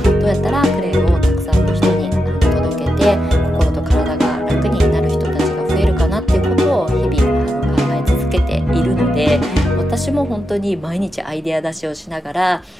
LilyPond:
<<
  \new Staff \with { instrumentName = "Kalimba" } { \time 4/4 \key fis \major \tempo 4 = 101 <cis' gis'>8 r16 <cis' ais'>16 r8 <eis' cis''>8 <cis' ais'>16 r8 <cis' ais'>16 <fis' cis''>8. r16 | <dis' ais'>8 r16 <dis' b'>16 r8 <e' cis''>8 <dis' b'>16 r8 <dis' b'>16 r8 <e' cis''>16 r16 | <cis' gis'>8 r16 <cis' ais'>16 r8 <eis' cis''>8 <cis' ais'>16 r8 <cis' ais'>16 <fis' cis''>8. r16 | <b gis'>8 r16 <dis' b'>16 r8 <eis' cis''>8 <eis' b'>16 r8 <dis' b'>16 r8 <eis' cis''>16 r16 |
fis'2. r4 | }
  \new Staff \with { instrumentName = "Nylon-string guitar" } { \time 4/4 \key fis \major <fis cis' dis' ais'>8. <cis' dis' ais'>16 <fis cis' dis' ais'>8 <fis cis' dis' ais'>16 <cis' dis' ais'>8. <fis cis' dis' ais'>8 <fis cis' dis' ais'>8 <fis cis' dis' ais'>16 <cis' dis' ais'>16 | <e b dis' gis'>8. <b dis' gis'>16 <e b dis' gis'>8 <e b dis' gis'>4 <e b dis' gis'>8 <e b dis' gis'>8 <e b dis' gis'>16 <b dis' gis'>16 | <dis cis' fis' ais'>8. <cis' fis' ais'>16 <dis cis' fis' ais'>8 <dis cis' fis' ais'>16 <cis' fis' ais'>8. <dis cis' fis' ais'>16 <cis' fis' ais'>16 <dis cis' fis' ais'>8 <dis cis' fis' ais'>16 <cis' fis' ais'>16 | <cis gis b eis'>8. <gis b eis'>16 <cis gis b eis'>8 <cis gis b eis'>4 <cis gis b eis'>8 <cis gis b eis'>8 <cis gis b eis'>16 <gis b eis'>16 |
<fis cis' dis' ais'>1 | }
  \new Staff \with { instrumentName = "Picked electric bass" } { \clef bass \time 4/4 \key fis \major fis,,4~ fis,,16 r16 fis,,4 gis,,4 eis,,8 | e,,8 r16 e,,16 e,8 e,,2 cis,8 | dis,4~ dis,16 r16 dis,4 fis,4 b,,8 | cis,8 r16 cis,16 cis8 cis,8 r16 dis,16 cis,16 b,,16 ais,,8 eis,,16 r16 |
fis,,1 | }
  \new DrumStaff \with { instrumentName = "Drums" } \drummode { \time 4/4 <hh bd>8 hh8 <hh sn>8 hh16 bd16 <hh bd>8 <hh bd>8 <hh sn>8 hh8 | <hh bd>8 hh8 <hh sn>8 <hh bd>8 <hh bd>8 <hh bd>8 <hh sn>8 hh8 | <hh bd>8 hh8 <hh sn>8 hh16 bd16 <hh bd>8 <hh bd>8 <hh sn>8 hh8 | <hh bd>8 hh8 <hh sn>8 <hh bd>8 bd4 r8 sn16 sn16 |
<bd rb sn>4 r4 r4 r4 | }
>>